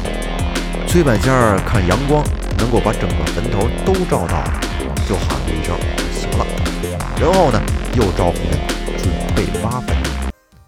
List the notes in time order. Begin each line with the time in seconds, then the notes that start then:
Already playing: G#3 F4 C5
0.05 D#1 F3 C4 F4, closed hi-hat
0.14 closed hi-hat
0.22 closed hi-hat
0.39 kick, closed hi-hat
0.56 snare, closed hi-hat
0.73 closed hi-hat
0.81 cross-stick
0.90 kick, closed hi-hat
1.07 closed hi-hat
1.15 kick, cross-stick
1.24 snare, closed hi-hat
1.32 closed hi-hat
1.40 F2 F3 C4 F4, open hi-hat
1.49 closed hi-hat
1.58 F1, closed hi-hat
1.74 F3 C4 F4, kick, closed hi-hat
1.83 cross-stick
1.92 F1, snare, closed hi-hat
2.00 F3 C4 F4
2.09 closed hi-hat
2.25 F1 F5, kick, closed hi-hat
2.42 closed hi-hat
2.51 kick, cross-stick
2.59 snare, closed hi-hat
2.76 D#1 F3 C4 F4, closed hi-hat
2.85 closed hi-hat
2.93 closed hi-hat
3.10 kick, closed hi-hat
3.27 snare, closed hi-hat
3.44 closed hi-hat
3.53 cross-stick
3.61 kick, closed hi-hat, noise sweep
3.78 closed hi-hat
3.86 kick, cross-stick
3.95 snare, closed hi-hat
4.04 closed hi-hat
4.12 F2, open hi-hat
4.29 F1, closed hi-hat
4.46 kick, closed hi-hat
4.54 cross-stick, closed hi-hat
4.63 snare, closed hi-hat
4.71 F3 C4 F4, kick
4.80 C2, closed hi-hat
4.97 F1 C5, kick, closed hi-hat, ride, crash
5.14 closed hi-hat
5.22 kick, cross-stick
5.31 snare, closed hi-hat, ride
5.47 D#1 F3 C4 F4, closed hi-hat
5.56 closed hi-hat
5.64 closed hi-hat, ride
5.81 kick, closed hi-hat
5.98 snare, closed hi-hat, ride
6.15 closed hi-hat
6.24 cross-stick
6.32 kick, closed hi-hat, ride
6.49 closed hi-hat
6.58 kick, cross-stick
6.66 snare, closed hi-hat, ride
6.75 closed hi-hat
6.83 F2 F3 C4 F4, open hi-hat
6.92 closed hi-hat
7.00 F1, closed hi-hat, ride
7.17 F3 C4 F4, kick, closed hi-hat
7.26 cross-stick
7.34 F1, snare, closed hi-hat, ride
7.42 F3 C4 F4
7.51 closed hi-hat
7.68 F1 F5, kick, closed hi-hat, ride
7.85 closed hi-hat
7.93 kick, cross-stick
8.02 snare, closed hi-hat, ride
8.18 D#1 F3 C4 F4, closed hi-hat
8.27 closed hi-hat
8.36 closed hi-hat, ride
8.53 kick, closed hi-hat
8.70 snare, closed hi-hat, ride
8.87 closed hi-hat
8.95 cross-stick
9.03 kick, closed hi-hat, ride
9.20 closed hi-hat
9.29 kick, cross-stick
9.37 snare, closed hi-hat, ride
9.46 closed hi-hat
9.54 F2 F3 C4 F4, open hi-hat
9.63 closed hi-hat
9.71 closed hi-hat, ride
9.88 C2 F3 C4 F4, kick, closed hi-hat
9.97 cross-stick
10.05 snare, closed hi-hat, ride
10.22 closed hi-hat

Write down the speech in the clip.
崔半仙儿看阳光能够把整个坟头都照到了，就喊了一声：“啊，行了。”然后呢，又招呼人。准备挖坟，